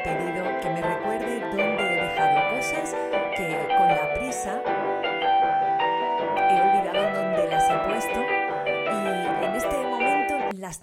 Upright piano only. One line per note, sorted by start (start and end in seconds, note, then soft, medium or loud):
0.05 0.17 C5 medium
0.05 0.18 E5 medium
0.05 0.18 G5 loud
0.24 0.36 C5 medium
0.24 0.37 E5 medium
0.24 0.37 G5 medium
0.43 0.55 C5 loud
0.43 0.56 E5 medium
0.43 0.56 G5 loud
0.63 0.75 C5 medium
0.63 0.76 E5 medium
0.63 0.76 G5 loud
0.82 0.94 C5 loud
0.82 0.94 E5 loud
0.82 0.95 A5 loud
1.02 1.14 C5 medium
1.02 1.14 E5 medium
1.02 1.14 G5 loud
1.02 1.20 A5 medium
1.21 1.32 C5 medium
1.21 1.33 E5 medium
1.21 1.33 G5 loud
1.41 1.52 C5 medium
1.41 1.52 E5 medium
1.41 1.58 F5 medium
1.41 1.53 A5 medium
1.59 1.71 B4 medium
1.59 1.71 D5 medium
1.59 1.72 G5 loud
1.78 1.90 B4 medium
1.78 1.90 D5 medium
1.78 1.91 G5 medium
1.97 2.09 B4 medium
1.97 2.09 D5 medium
1.97 2.10 G5 medium
2.16 2.28 B4 medium
2.16 2.29 D5 medium
2.16 2.29 A5 medium
2.36 2.47 B4 loud
2.36 2.48 D5 loud
2.36 2.48 G5 loud
2.54 2.66 B4 medium
2.54 2.67 D5 medium
2.54 2.67 G5 medium
2.73 2.85 B4 medium
2.73 2.86 D5 medium
2.73 2.86 G5 medium
2.92 3.04 B4 medium
2.92 3.05 D5 medium
2.92 3.05 A5 loud
3.11 3.23 B4 medium
3.11 3.24 D5 medium
3.11 3.24 G5 medium
3.30 3.43 B4 medium
3.30 3.43 D5 medium
3.30 3.44 G5 medium
3.50 3.62 B4 medium
3.50 3.62 D5 medium
3.50 3.63 G5 medium
3.68 3.81 B4 medium
3.68 3.81 D5 medium
3.68 3.82 G5 medium
3.88 4.00 A4 medium
3.88 4.00 D5 medium
3.88 4.01 F#5 loud
4.07 4.19 A4 medium
4.07 4.20 D5 medium
4.07 4.20 F#5 medium
4.26 4.38 A4 medium
4.26 4.39 D5 medium
4.26 4.39 F#5 medium
4.45 4.58 A4 medium
4.45 4.58 D5 medium
4.45 4.59 F#5 medium
4.65 4.77 B4 loud
4.65 4.77 D5 loud
4.65 4.78 G5 loud
4.84 4.96 B4 medium
4.84 4.97 D5 medium
4.84 4.97 G5 loud
5.04 5.16 B4 medium
5.04 5.16 D5 medium
5.04 5.16 G5 medium
5.23 5.35 B4 medium
5.23 5.35 D5 medium
5.23 5.36 A5 medium
5.42 5.54 B4 loud
5.42 5.54 D5 medium
5.42 5.55 G5 loud
5.61 5.73 B4 medium
5.61 5.73 D5 medium
5.61 5.74 G5 medium
5.81 5.92 B4 medium
5.81 5.93 D5 medium
5.81 5.93 G5 medium
6.00 6.11 B4 medium
6.00 6.12 D5 medium
6.00 6.12 E5 medium
6.19 6.31 B4 medium
6.19 6.31 D5 medium
6.19 6.31 E5 medium
6.38 6.50 B4 medium
6.38 6.50 D5 medium
6.38 6.50 G5 medium
6.57 6.69 B4 medium
6.57 6.69 D5 medium
6.57 6.70 G5 medium
6.76 6.88 B4 medium
6.76 6.88 D5 medium
6.76 6.89 E5 medium
6.94 7.06 B4 loud
6.94 7.07 D5 loud
6.94 7.07 G5 loud
7.14 7.26 B4 medium
7.14 7.27 D5 medium
7.14 7.27 G5 medium
7.33 7.45 B4 medium
7.33 7.45 D5 medium
7.33 7.46 G5 medium
7.52 7.64 B4 medium
7.52 7.64 D5 medium
7.52 7.65 G5 medium
7.72 7.84 B4 medium
7.72 7.84 D5 medium
7.72 7.84 G5 loud
7.91 8.02 B4 medium
7.91 8.03 D5 medium
7.91 8.04 G5 medium
8.10 8.22 B4 medium
8.10 8.22 D5 medium
8.10 8.23 G5 medium
8.30 8.41 B4 medium
8.30 8.42 D5 medium
8.30 8.42 G5 medium
8.48 8.60 B4 loud
8.48 8.61 D5 medium
8.48 8.61 G5 loud
8.67 8.79 B4 medium
8.67 8.79 D5 medium
8.67 8.80 G5 medium
8.86 8.98 B4 medium
8.86 8.99 D5 medium
8.86 8.99 G5 medium
9.05 9.17 B4 medium
9.05 9.18 D5 medium
9.05 9.18 E5 medium
9.25 9.37 B4 medium
9.25 9.37 D5 medium
9.25 9.38 G5 loud
9.44 9.55 B4 medium
9.44 9.56 D5 medium
9.44 9.56 G5 medium
9.63 9.74 B4 medium
9.63 9.75 D5 medium
9.63 9.76 G5 medium
9.82 9.93 B4 medium
9.82 9.94 D5 medium
9.82 9.94 G5 loud
10.01 10.12 B4 loud
10.01 10.13 D5 medium
10.01 10.14 G5 loud
10.20 10.32 B4 medium
10.20 10.32 D5 medium
10.20 10.32 G5 medium
10.38 10.50 B4 medium
10.38 10.51 D5 medium
10.38 10.51 A5 medium